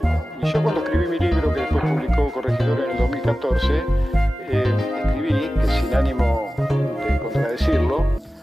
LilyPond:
<<
  \new Staff \with { instrumentName = "Flute" } { \time 4/4 \key des \major \tempo 4 = 117 f''16 r8 ees''16 r8 des''8 r16 f''16 r16 ees''16 f''16 r16 ges''16 r16 | f''16 r8 ees''16 r8 f''8 r16 bes'16 r16 c''8 r8. | f''16 r8 ees''16 r8 f''8 r16 c''16 r16 ees''16 f''16 r16 ees''16 r16 | f''16 r8 ees''16 r8 f''8 r16 des''16 r16 ees''8 r8. | }
  \new Staff \with { instrumentName = "Tine electric piano" } { \time 4/4 \key des \major r4 <ees' ges' bes' des''>16 <ees' ges' bes' c''>4 r16 <ees' ges' bes' ees''>8 <ees' ges' bes' des''>4 | r4 <c' f' bes' c''>4. r8 <c' f' bes' c''>4 | r4 <c' ees' aes' c''>16 <c' ees' aes' ees''>4 r16 <c' ees' aes' bes'>8 <c' ees' aes' ees''>4 | r4 <ees' f' aes' des''>4. r8 <ees' f' aes' des''>4 | }
  \new Staff \with { instrumentName = "FM bass" } { \clef bass \time 4/4 \key des \major ees,8 r16 ees16 ees8 r16 ees,16 r16 ges,16 des,16 ees,16 ees,16 ees,16 ees8 | bes,,8 r16 bes,16 bes,8 r16 bes,,16 bes,16 bes,16 r16 bes,,16 c,8 ges,,8 | aes,,8 r16 aes,16 aes,8 r16 aes,,16 aes,16 aes,16 r16 aes,,16 bes,,8 c,8 | des,8 r16 des16 des8 r16 des,16 des16 des16 r16 des,16 ees,8 ges,,8 | }
>>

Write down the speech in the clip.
Y yo cuando escribí mi libro, que después publicó Corregidor en el 2014, eh, escribí, que sin ánimo de contradecirlo,